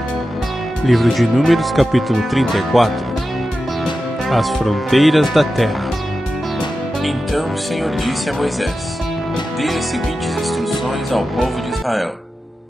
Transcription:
0.00 0.24 C#2 medium
0.00 0.75 E3 medium
0.00 0.41 G#3 medium
0.00 0.20 B3 medium
0.00 2.47 E4 medium
0.06 0.41 B3 medium
0.06 closed hi-hat medium
0.24 0.37 G#1 medium
0.41 0.67 A1 medium
0.41 2.13 A2 medium
0.41 0.90 F#4 medium
0.41 kick medium
0.41 closed hi-hat medium
0.75 2.48 E3 medium
0.75 kick medium
0.75 closed hi-hat medium
0.91 1.19 E2 medium
0.91 1.45 E4 medium
1.09 1.77 C4 medium
1.09 snare loud
1.09 closed hi-hat medium
1.44 1.70 A1 medium
1.44 2.13 A3 medium
1.44 2.13 C4 medium
1.44 closed hi-hat medium
1.79 2.81 C4 medium
1.79 kick loud
1.79 closed hi-hat medium
1.96 2.09 A2 medium
2.13 3.17 A3 medium
2.13 2.45 B3 medium
2.13 closed hi-hat soft
2.31 2.70 E2 medium
2.47 2.96 B3 medium
2.47 3.16 E4 medium
2.47 snare medium
2.47 closed hi-hat medium
2.83 3.08 B1 medium
2.83 3.17 C4 medium
2.83 closed hi-hat soft
3.16 3.43 C2 medium
3.16 3.49 C3 medium
3.16 3.67 F#4 medium
3.16 kick loud
3.16 closed hi-hat medium
3.51 5.23 C3 medium
3.51 kick medium
3.51 closed hi-hat medium
3.67 3.94 E2 medium
3.67 4.16 E4 medium
3.86 4.53 C4 medium
3.86 snare loud
3.86 closed hi-hat medium
4.19 4.45 C2 medium
4.19 4.87 G3 medium
4.19 4.65 C4 medium
4.19 closed hi-hat medium
4.54 5.55 C4 medium
4.54 kick medium
4.54 closed hi-hat medium
4.65 4.84 B3 medium
4.71 5.10 C3 medium
4.86 5.91 G3 medium
4.86 5.21 B3 medium
4.86 closed hi-hat medium
5.22 5.74 A1 medium
5.22 5.70 B3 medium
5.22 5.91 E4 medium
5.22 snare medium
5.22 closed hi-hat medium
5.57 5.91 C4 medium
5.57 closed hi-hat medium
5.74 5.87 C2 medium
5.91 6.18 G1 medium
5.91 7.63 G2 medium
5.91 6.42 F#4 medium
5.91 kick medium
5.91 closed hi-hat medium
6.25 7.97 D3 medium
6.25 kick medium
6.25 closed hi-hat medium
6.42 6.69 D2 medium
6.42 6.93 E4 medium
6.59 7.28 B3 medium
6.59 snare medium
6.59 closed hi-hat medium
6.93 7.20 G1 medium
6.93 7.62 G3 medium
6.93 7.93 D4 medium
6.93 closed hi-hat medium
7.29 8.31 B3 medium
7.29 kick loud
7.29 closed hi-hat medium
7.45 7.58 G2 medium
7.64 8.66 G3 medium
7.64 closed hi-hat soft
7.79 8.19 D2 medium
7.98 8.66 D4 medium
7.98 kick medium
7.98 snare medium
7.98 closed hi-hat medium
8.31 8.57 B1 medium
8.31 8.66 B3 medium
8.31 closed hi-hat medium
8.64 8.92 E1 medium
8.64 9.00 E3 medium
8.64 8.98 E4 medium
8.64 11.82 E5 medium
8.64 11.37 G#5 medium
8.64 11.38 B5 medium
8.64 kick loud
8.64 closed hi-hat medium
8.99 11.74 E3 medium
8.99 9.67 E4 medium
8.99 kick medium
8.99 closed hi-hat soft
9.17 9.43 G#1 medium
9.34 10.03 B3 medium
9.34 snare loud
9.34 closed hi-hat medium
9.68 9.95 E1 medium
9.68 10.37 G#3 medium
9.68 10.33 F#4 medium
9.68 closed hi-hat medium
10.04 11.05 B3 medium
10.04 kick medium
10.04 closed hi-hat medium
10.20 10.59 E2 medium
10.37 11.41 G#3 medium
10.37 11.02 G#4 medium
10.37 closed hi-hat medium
10.71 11.25 C#2 medium
10.71 11.82 E4 medium
10.71 snare medium
10.71 closed hi-hat medium
10.91 snare soft
11.06 11.40 B3 medium
11.06 closed hi-hat medium
11.23 11.36 G#1 medium
11.38 11.67 A1 medium
11.38 11.82 A2 medium
11.38 11.71 A4 medium
11.38 11.82 A5 medium
11.38 kick medium
11.38 closed hi-hat medium
11.72 11.82 E3 medium
11.72 11.82 A4 medium
11.72 kick medium
11.76 closed hi-hat medium

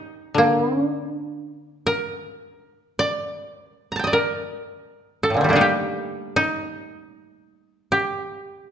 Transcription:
0.00 0.44 D#4 medium
0.00 1.27 G4 medium
0.34 2.60 D3 soft
0.34 0.85 A#3 medium
0.85 2.81 D4 medium
1.87 3.70 A#4 medium
2.99 3.71 D5 medium
3.71 4.07 A#4 medium
3.92 5.13 A#5 soft
3.96 5.34 G5 soft
3.96 4.19 A5 soft
4.04 5.47 D5 soft
4.04 5.43 D#5 soft
4.13 5.29 A#4 medium
5.23 7.14 A4 medium
5.30 5.47 A2 soft
5.30 5.55 A#2 soft
5.37 5.62 D3 soft
5.41 5.55 D#3 soft
5.41 8.53 G3 soft
5.49 8.37 A3 soft
5.49 8.29 A#3 soft
5.53 7.88 G3 soft
5.53 6.42 D4 soft
5.53 6.36 D#4 soft
5.61 7.65 G4 medium
6.36 8.71 D#4 medium
7.92 8.71 G4 medium

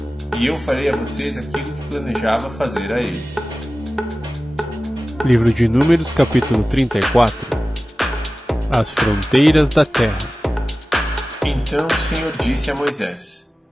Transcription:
0.00 6.52 D2 medium
0.19 shaker medium
0.32 cross-stick soft
0.32 snare soft
0.44 shaker medium
0.68 shaker medium
0.82 closed hi-hat soft
0.93 cross-stick medium
0.93 shaker medium
1.05 snare soft
1.17 shaker medium
1.42 shaker medium
1.54 cross-stick soft
1.54 snare soft
1.66 shaker medium
1.79 snare soft
1.91 shaker medium
2.15 cross-stick soft
2.15 shaker medium
2.27 closed hi-hat soft
2.40 shaker medium
2.64 shaker medium
2.76 cross-stick medium
2.89 shaker medium
3.02 snare soft
3.13 open hi-hat medium
3.37 cross-stick medium
3.37 shaker medium
3.49 snare soft
3.61 shaker medium
3.86 shaker medium
3.98 cross-stick medium
4.10 shaker medium
4.22 snare medium
4.34 shaker medium
4.58 cross-stick medium
4.58 shaker medium
4.71 closed hi-hat soft
4.84 shaker medium
4.95 snare soft
5.08 shaker medium
5.20 cross-stick medium
5.31 shaker medium
5.44 snare soft
5.80 cross-stick soft
5.80 snare medium
5.80 open hi-hat medium
6.05 snare medium
6.05 open hi-hat medium
6.17 snare loud
6.17 open hi-hat medium
6.30 snare medium
6.30 open hi-hat medium
6.42 cross-stick soft
6.42 snare medium
6.42 open hi-hat medium
6.54 kick loud
6.54 shaker soft
6.54 shaker medium
6.79 open hi-hat loud
6.79 shaker medium
6.90 cross-stick soft
6.90 snare soft
6.90 shaker soft
7.02 kick loud
7.02 snare loud
7.02 clap loud
7.02 open hi-hat medium
7.02 shaker soft
7.27 open hi-hat loud
7.27 shaker medium
7.40 snare medium
7.40 shaker soft
7.51 kick loud
7.51 cross-stick soft
7.51 shaker medium
7.51 shaker soft
7.76 open hi-hat loud
7.76 shaker medium
7.89 shaker soft
8.00 kick loud
8.00 snare loud
8.00 clap loud
8.00 shaker medium
8.00 shaker soft
8.13 cross-stick soft
8.13 snare medium
8.25 open hi-hat loud
8.25 shaker medium
8.37 shaker soft
8.49 kick loud
8.49 shaker medium
8.49 shaker soft
8.61 closed hi-hat soft
8.74 cross-stick soft
8.74 open hi-hat loud
8.74 shaker medium
8.86 snare soft
8.86 shaker soft
8.98 kick loud
8.98 snare loud
8.98 clap loud
8.98 shaker medium
8.98 shaker soft
9.22 open hi-hat loud
9.22 shaker medium
9.34 cross-stick soft
9.34 snare soft
9.34 shaker soft
9.47 kick loud
9.47 shaker medium
9.47 shaker soft
9.59 snare soft
9.71 open hi-hat loud
9.71 shaker medium
9.84 shaker soft
9.95 kick loud
9.95 cross-stick soft
9.95 snare loud
9.95 clap loud
9.95 shaker medium
9.95 shaker soft
10.08 closed hi-hat soft
10.20 open hi-hat loud
10.20 shaker medium
10.33 shaker soft
10.44 kick loud
10.44 shaker medium
10.44 shaker soft
10.57 cross-stick soft
10.69 open hi-hat loud
10.69 shaker medium
10.81 shaker soft
10.93 kick loud
10.93 snare loud
10.93 clap loud
10.93 open hi-hat medium
10.93 shaker soft
11.17 cross-stick soft
11.17 open hi-hat loud
11.17 shaker medium
11.30 snare soft
11.30 shaker soft
11.42 kick loud
11.42 shaker medium
11.42 shaker soft
11.66 open hi-hat loud
11.66 shaker medium
11.79 cross-stick medium
11.79 shaker soft
11.90 kick loud
11.90 snare loud
11.90 clap loud
11.90 shaker medium
11.90 shaker soft
12.03 snare medium
12.14 snare loud
12.14 open hi-hat medium
12.14 open hi-hat loud
12.14 shaker medium
12.28 shaker soft
12.39 kick loud
12.39 cross-stick soft
12.39 shaker medium
12.39 shaker soft
12.52 snare medium
12.64 open hi-hat loud
12.64 shaker medium
12.76 snare soft
12.76 shaker soft
12.88 snare loud

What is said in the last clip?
e eu farei a vocês aquilo que planejava fazer a eles. Livro de Números, capítulo 34 As fronteiras da terra. Então o Senhor disse a Moisés: